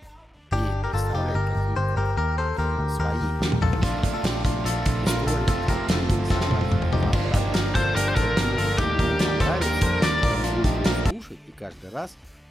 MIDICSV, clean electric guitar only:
0, 0, Header, 1, 2, 480
1, 0, Start_track
1, 0, Tempo, 412939
1, 614, Time_signature, 4, 2, 24, 8
1, 12911, End_track
2, 0, Start_track
2, 0, Title_t, "Clean electric guitar"
2, 0, Program_c, 0, 27
2, 611, Note_on_c, 0, 67, 76
2, 618, Note_on_c, 0, 62, 61
2, 950, Note_off_c, 0, 67, 0
2, 954, Note_off_c, 0, 62, 0
2, 973, Note_on_c, 0, 70, 58
2, 983, Note_on_c, 0, 67, 47
2, 1084, Note_off_c, 0, 70, 0
2, 1089, Note_on_c, 0, 69, 62
2, 1094, Note_off_c, 0, 67, 0
2, 1099, Note_on_c, 0, 65, 53
2, 1329, Note_off_c, 0, 65, 0
2, 1331, Note_off_c, 0, 69, 0
2, 1334, Note_on_c, 0, 67, 64
2, 1342, Note_on_c, 0, 63, 52
2, 1568, Note_off_c, 0, 67, 0
2, 1571, Note_on_c, 0, 70, 57
2, 1578, Note_off_c, 0, 63, 0
2, 1582, Note_on_c, 0, 67, 43
2, 2023, Note_off_c, 0, 70, 0
2, 2029, Note_off_c, 0, 67, 0
2, 2050, Note_on_c, 0, 72, 69
2, 2061, Note_on_c, 0, 67, 52
2, 2286, Note_off_c, 0, 72, 0
2, 2287, Note_off_c, 0, 67, 0
2, 2291, Note_on_c, 0, 70, 67
2, 2301, Note_on_c, 0, 67, 55
2, 2515, Note_off_c, 0, 70, 0
2, 2525, Note_off_c, 0, 67, 0
2, 2528, Note_on_c, 0, 70, 78
2, 2539, Note_on_c, 0, 67, 59
2, 2763, Note_off_c, 0, 70, 0
2, 2768, Note_on_c, 0, 72, 73
2, 2772, Note_off_c, 0, 67, 0
2, 2777, Note_on_c, 0, 69, 58
2, 3001, Note_off_c, 0, 72, 0
2, 3005, Note_on_c, 0, 70, 66
2, 3009, Note_off_c, 0, 69, 0
2, 3014, Note_on_c, 0, 67, 55
2, 3460, Note_off_c, 0, 70, 0
2, 3464, Note_off_c, 0, 67, 0
2, 3485, Note_on_c, 0, 70, 63
2, 3496, Note_on_c, 0, 67, 48
2, 4165, Note_off_c, 0, 70, 0
2, 4171, Note_off_c, 0, 67, 0
2, 4208, Note_on_c, 0, 69, 70
2, 4218, Note_on_c, 0, 65, 53
2, 4436, Note_off_c, 0, 65, 0
2, 4450, Note_off_c, 0, 69, 0
2, 4450, Note_on_c, 0, 65, 77
2, 4458, Note_on_c, 0, 62, 61
2, 4789, Note_off_c, 0, 65, 0
2, 4794, Note_off_c, 0, 62, 0
2, 4810, Note_on_c, 0, 69, 67
2, 4816, Note_on_c, 0, 65, 48
2, 4929, Note_off_c, 0, 65, 0
2, 4931, Note_off_c, 0, 69, 0
2, 4933, Note_on_c, 0, 67, 65
2, 4942, Note_on_c, 0, 62, 54
2, 5164, Note_off_c, 0, 62, 0
2, 5166, Note_off_c, 0, 67, 0
2, 5171, Note_on_c, 0, 65, 67
2, 5178, Note_on_c, 0, 62, 48
2, 5407, Note_off_c, 0, 65, 0
2, 5410, Note_on_c, 0, 69, 61
2, 5415, Note_off_c, 0, 62, 0
2, 5421, Note_on_c, 0, 65, 46
2, 5862, Note_off_c, 0, 69, 0
2, 5868, Note_off_c, 0, 65, 0
2, 5891, Note_on_c, 0, 70, 69
2, 5898, Note_on_c, 0, 65, 53
2, 6124, Note_off_c, 0, 70, 0
2, 6127, Note_off_c, 0, 65, 0
2, 6129, Note_on_c, 0, 69, 68
2, 6141, Note_on_c, 0, 65, 53
2, 6354, Note_off_c, 0, 69, 0
2, 6362, Note_off_c, 0, 65, 0
2, 6368, Note_on_c, 0, 69, 78
2, 6376, Note_on_c, 0, 65, 58
2, 6608, Note_off_c, 0, 69, 0
2, 6613, Note_on_c, 0, 70, 77
2, 6615, Note_off_c, 0, 65, 0
2, 6623, Note_on_c, 0, 67, 60
2, 6844, Note_off_c, 0, 70, 0
2, 6849, Note_on_c, 0, 69, 67
2, 6852, Note_off_c, 0, 67, 0
2, 6856, Note_on_c, 0, 65, 55
2, 7302, Note_off_c, 0, 69, 0
2, 7306, Note_off_c, 0, 65, 0
2, 7331, Note_on_c, 0, 69, 69
2, 7341, Note_on_c, 0, 65, 56
2, 8009, Note_off_c, 0, 69, 0
2, 8014, Note_off_c, 0, 65, 0
2, 8053, Note_on_c, 0, 67, 73
2, 8062, Note_on_c, 0, 63, 55
2, 8290, Note_off_c, 0, 67, 0
2, 8294, Note_on_c, 0, 65, 79
2, 8298, Note_off_c, 0, 63, 0
2, 8303, Note_on_c, 0, 62, 57
2, 8524, Note_off_c, 0, 65, 0
2, 8529, Note_on_c, 0, 67, 67
2, 8533, Note_off_c, 0, 62, 0
2, 8537, Note_on_c, 0, 63, 55
2, 8762, Note_off_c, 0, 67, 0
2, 8765, Note_on_c, 0, 70, 72
2, 8776, Note_off_c, 0, 63, 0
2, 8776, Note_on_c, 0, 67, 52
2, 9008, Note_off_c, 0, 70, 0
2, 9013, Note_on_c, 0, 69, 67
2, 9015, Note_off_c, 0, 67, 0
2, 9024, Note_on_c, 0, 65, 50
2, 9250, Note_off_c, 0, 65, 0
2, 9253, Note_off_c, 0, 69, 0
2, 9255, Note_on_c, 0, 67, 68
2, 9263, Note_on_c, 0, 62, 52
2, 9490, Note_on_c, 0, 69, 78
2, 9494, Note_off_c, 0, 67, 0
2, 9499, Note_off_c, 0, 62, 0
2, 9499, Note_on_c, 0, 65, 59
2, 9725, Note_off_c, 0, 69, 0
2, 9730, Note_on_c, 0, 70, 75
2, 9735, Note_off_c, 0, 65, 0
2, 9739, Note_on_c, 0, 67, 56
2, 9965, Note_off_c, 0, 70, 0
2, 9970, Note_on_c, 0, 69, 73
2, 9974, Note_off_c, 0, 67, 0
2, 9979, Note_on_c, 0, 65, 55
2, 10209, Note_off_c, 0, 65, 0
2, 10212, Note_off_c, 0, 69, 0
2, 10213, Note_on_c, 0, 67, 79
2, 10223, Note_on_c, 0, 63, 63
2, 10454, Note_off_c, 0, 67, 0
2, 10456, Note_on_c, 0, 70, 79
2, 10458, Note_off_c, 0, 63, 0
2, 10466, Note_on_c, 0, 67, 57
2, 10692, Note_off_c, 0, 70, 0
2, 10697, Note_on_c, 0, 74, 76
2, 10700, Note_off_c, 0, 67, 0
2, 10708, Note_on_c, 0, 70, 52
2, 10931, Note_off_c, 0, 74, 0
2, 10936, Note_on_c, 0, 72, 75
2, 10941, Note_off_c, 0, 70, 0
2, 10946, Note_on_c, 0, 69, 56
2, 11175, Note_off_c, 0, 69, 0
2, 11175, Note_off_c, 0, 72, 0
2, 11179, Note_on_c, 0, 70, 70
2, 11187, Note_on_c, 0, 67, 57
2, 11417, Note_off_c, 0, 70, 0
2, 11419, Note_on_c, 0, 72, 65
2, 11421, Note_off_c, 0, 67, 0
2, 11424, Note_on_c, 0, 69, 54
2, 11653, Note_off_c, 0, 72, 0
2, 11658, Note_on_c, 0, 74, 73
2, 11660, Note_off_c, 0, 69, 0
2, 11666, Note_on_c, 0, 70, 55
2, 11882, Note_off_c, 0, 70, 0
2, 11891, Note_off_c, 0, 74, 0
2, 11896, Note_on_c, 0, 70, 67
2, 11905, Note_on_c, 0, 65, 53
2, 12119, Note_off_c, 0, 65, 0
2, 12133, Note_on_c, 0, 65, 85
2, 12135, Note_off_c, 0, 70, 0
2, 12144, Note_on_c, 0, 62, 59
2, 12370, Note_off_c, 0, 65, 0
2, 12374, Note_on_c, 0, 67, 69
2, 12380, Note_off_c, 0, 62, 0
2, 12386, Note_on_c, 0, 63, 57
2, 12615, Note_off_c, 0, 67, 0
2, 12617, Note_on_c, 0, 70, 75
2, 12621, Note_off_c, 0, 63, 0
2, 12626, Note_on_c, 0, 65, 53
2, 12849, Note_off_c, 0, 70, 0
2, 12851, Note_off_c, 0, 65, 0
2, 12854, Note_on_c, 0, 69, 69
2, 12865, Note_on_c, 0, 65, 58
2, 12911, Note_off_c, 0, 65, 0
2, 12911, Note_off_c, 0, 69, 0
2, 12911, End_track
0, 0, End_of_file